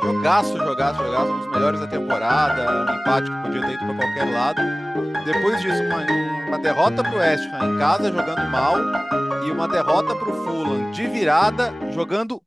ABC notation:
X:1
M:2/4
L:1/16
Q:1/4=79
K:Ab
V:1 name="Honky-tonk piano"
[cc']3 [ee']2 [dd'] [cc']2 | [ee']3 [ff'] [_g_g'] [ff'] [ee'] [ff'] | [gg']3 [aa']2 [bb'] [aa']2 | [gg']3 [aa'] [bb'] [aa'] [gg'] [aa'] |
[bb']3 [gg']2 [aa'] [gg']2 | [ee']3 [ff'] [gg'] [ff'] [ee'] [ff'] | [ee'] [dd']2 [ee'] [dd'] [cc']2 [Bb] | [Aa]8 |]
V:2 name="Honky-tonk piano"
A,,2 [A,CE]2 E,,2 [A,CE]2 | A,,2 [A,C_G]2 E,,2 [A,CG]2 | D,2 [A,DF]2 A,,2 [A,DF]2 | [=D,F]2 [E,G]2 [G,B]2 [F,A]2 |
E,2 [G,DE]2 B,,2 [G,DE]2 | A,,2 [A,CE]2 E,,2 [A,CE]2 | D,2 [A,DF]2 E,2 [G,B,E]2 | A,,2 [A,CE]2 E,,2 [A,CE]2 |]